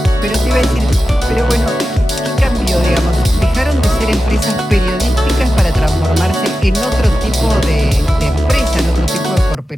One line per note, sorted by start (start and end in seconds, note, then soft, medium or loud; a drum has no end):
0.00 9.55 D3 medium
0.00 9.55 A3 medium
0.00 9.55 B3 medium
0.00 7.04 F#4 loud
0.00 9.55 E5 medium
0.04 0.30 D4 loud
0.04 0.15 F#4 medium
0.04 0.30 F#4 medium
0.04 0.30 A4 medium
0.04 0.30 C#5 loud
0.04 kick loud
0.04 open hi-hat soft
0.04 tambourine soft
0.22 tambourine soft
0.28 open hi-hat soft
0.34 0.61 B1 loud
0.34 cross-stick medium
0.34 open hi-hat medium
0.34 tambourine loud
0.51 0.74 D4 medium
0.51 0.59 E4 medium
0.51 0.74 F#4 medium
0.51 0.74 A4 medium
0.51 0.74 C#5 medium
0.51 open hi-hat soft
0.51 tambourine soft
0.62 1.19 B1 medium
0.62 0.74 E4 medium
0.62 snare loud
0.62 open hi-hat soft
0.62 tambourine medium
0.80 open hi-hat soft
0.80 tambourine soft
0.88 kick loud
0.88 open hi-hat soft
0.93 open hi-hat medium
0.93 tambourine medium
1.09 1.19 D4 medium
1.09 kick loud
1.09 open hi-hat soft
1.09 tambourine soft
1.21 1.65 B1 loud
1.21 2.04 B3 medium
1.21 open hi-hat soft
1.21 tambourine medium
1.38 open hi-hat soft
1.50 cross-stick soft
1.50 open hi-hat medium
1.50 tambourine loud
1.67 1.91 D4 medium
1.67 1.91 F#4 medium
1.67 1.91 A4 medium
1.67 1.91 C#5 loud
1.67 open hi-hat soft
1.67 tambourine soft
1.80 snare loud
1.80 open hi-hat soft
1.80 tambourine medium
1.96 kick medium
1.96 open hi-hat soft
2.09 2.34 D4 medium
2.09 2.34 F#4 medium
2.09 2.34 A4 medium
2.09 2.34 C#5 medium
2.09 open hi-hat medium
2.09 tambourine medium
2.18 closed hi-hat medium
2.26 cross-stick soft
2.26 open hi-hat soft
2.26 tambourine soft
2.38 2.52 B1 loud
2.38 2.55 D4 medium
2.38 2.55 F#4 medium
2.38 2.55 A4 medium
2.38 2.55 C#5 loud
2.38 kick loud
2.38 open hi-hat soft
2.38 tambourine medium
2.55 2.94 B1 loud
2.55 open hi-hat soft
2.55 tambourine soft
2.67 open hi-hat medium
2.67 tambourine loud
2.84 3.07 D4 medium
2.84 3.07 F#4 medium
2.84 3.07 A4 medium
2.84 3.07 C#5 loud
2.84 open hi-hat soft
2.84 tambourine soft
2.96 3.24 B1 loud
2.96 snare loud
2.96 open hi-hat soft
2.96 tambourine soft
3.13 open hi-hat soft
3.13 tambourine soft
3.25 3.82 D2 loud
3.25 kick loud
3.25 open hi-hat medium
3.25 tambourine loud
3.42 3.50 E4 medium
3.42 kick loud
3.42 open hi-hat soft
3.42 tambourine soft
3.55 3.65 E4 medium
3.55 open hi-hat soft
3.55 tambourine medium
3.71 open hi-hat soft
3.83 4.40 B1 loud
3.83 4.01 D4 medium
3.83 4.10 E4 loud
3.83 4.01 F#4 medium
3.83 4.01 A4 medium
3.83 4.01 C#5 loud
3.83 kick medium
3.83 open hi-hat medium
3.83 tambourine loud
4.01 open hi-hat soft
4.01 tambourine soft
4.13 snare loud
4.13 open hi-hat soft
4.13 tambourine medium
4.30 open hi-hat soft
4.36 open hi-hat soft
4.42 4.59 D4 medium
4.42 4.59 F#4 medium
4.42 4.59 A4 medium
4.42 4.59 C#5 medium
4.42 open hi-hat medium
4.42 tambourine loud
4.50 closed hi-hat medium
4.50 open hi-hat soft
4.58 4.67 F#4 medium
4.58 cross-stick soft
4.58 open hi-hat soft
4.58 tambourine soft
4.71 4.96 D4 loud
4.71 4.82 F#4 medium
4.71 4.96 F#4 medium
4.71 4.96 A4 medium
4.71 4.96 C#5 loud
4.71 kick loud
4.71 open hi-hat soft
4.71 tambourine medium
4.87 cross-stick medium
4.87 tambourine soft
5.00 5.27 B1 loud
5.00 open hi-hat medium
5.00 tambourine loud
5.17 5.40 D4 medium
5.17 5.40 F#4 medium
5.17 5.40 A4 medium
5.17 5.42 A4 loud
5.17 5.40 C#5 medium
5.17 open hi-hat soft
5.17 tambourine soft
5.29 5.86 B1 loud
5.29 snare loud
5.29 open hi-hat soft
5.29 tambourine medium
5.45 open hi-hat soft
5.45 tambourine soft
5.58 kick loud
5.58 open hi-hat medium
5.58 tambourine loud
5.74 5.83 F#4 medium
5.74 kick loud
5.74 open hi-hat soft
5.74 tambourine soft
5.87 6.31 E2 loud
5.87 5.98 F#4 medium
5.87 open hi-hat soft
5.87 tambourine medium
6.05 open hi-hat soft
6.16 6.63 F#4 loud
6.16 cross-stick soft
6.16 open hi-hat medium
6.16 tambourine loud
6.33 6.57 D4 medium
6.33 6.57 F#4 medium
6.33 6.57 A4 medium
6.33 6.57 C#5 loud
6.33 open hi-hat soft
6.33 tambourine soft
6.46 snare loud
6.46 open hi-hat soft
6.46 tambourine medium
6.62 kick medium
6.62 open hi-hat soft
6.75 7.00 D4 medium
6.75 7.00 F#4 medium
6.75 7.00 A4 medium
6.75 7.00 C#5 medium
6.75 open hi-hat medium
6.75 tambourine medium
6.83 closed hi-hat medium
6.92 7.02 B1 loud
6.92 cross-stick soft
6.92 open hi-hat soft
6.92 tambourine soft
7.04 7.18 B1 loud
7.04 7.21 D4 medium
7.04 9.55 E4 medium
7.04 7.21 F#4 medium
7.04 7.21 A4 medium
7.04 7.21 C#5 loud
7.04 kick loud
7.04 open hi-hat soft
7.04 tambourine soft
7.21 7.60 B1 medium
7.21 open hi-hat soft
7.21 tambourine soft
7.34 open hi-hat medium
7.34 tambourine medium
7.50 7.73 D4 medium
7.50 7.73 F#4 medium
7.50 7.73 A4 medium
7.50 7.73 C#5 medium
7.50 open hi-hat soft
7.50 tambourine soft
7.62 7.90 B1 loud
7.62 snare loud
7.62 open hi-hat soft
7.62 tambourine medium
7.79 open hi-hat soft
7.79 tambourine soft
7.91 8.48 D2 loud
7.91 kick loud
7.91 open hi-hat medium
7.91 tambourine loud
8.08 8.16 E4 medium
8.08 kick loud
8.08 open hi-hat soft
8.08 tambourine soft
8.20 8.31 E4 medium
8.20 open hi-hat soft
8.20 tambourine soft
8.38 open hi-hat soft
8.50 9.06 B1 medium
8.50 8.67 D4 medium
8.50 8.76 E4 loud
8.50 8.67 F#4 medium
8.50 8.67 A4 medium
8.50 8.67 C#5 loud
8.50 kick medium
8.50 open hi-hat medium
8.50 tambourine loud
8.59 open hi-hat medium
8.67 open hi-hat medium
8.67 tambourine soft
8.73 open hi-hat soft
8.79 snare loud
8.79 open hi-hat soft
8.79 tambourine medium
8.96 open hi-hat soft
9.08 9.25 D4 medium
9.08 9.25 F#4 medium
9.08 9.25 A4 medium
9.08 9.25 C#5 medium
9.08 open hi-hat medium
9.08 tambourine medium
9.16 closed hi-hat medium
9.25 9.33 F#4 medium
9.25 cross-stick soft
9.25 open hi-hat soft
9.25 tambourine soft
9.37 9.55 D4 loud
9.37 9.55 F#4 medium
9.37 9.48 F#4 medium
9.37 9.55 A4 medium
9.37 9.55 C#5 loud
9.37 kick loud
9.37 open hi-hat soft
9.37 tambourine medium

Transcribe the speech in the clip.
Pero te iba a decir, pero bueno, ¿qué, ¿qué, cambió, digamos? ¿Dejaron de ser empresas periodísticas para transformarse en otro tipo de, de empresa, en otro tipo de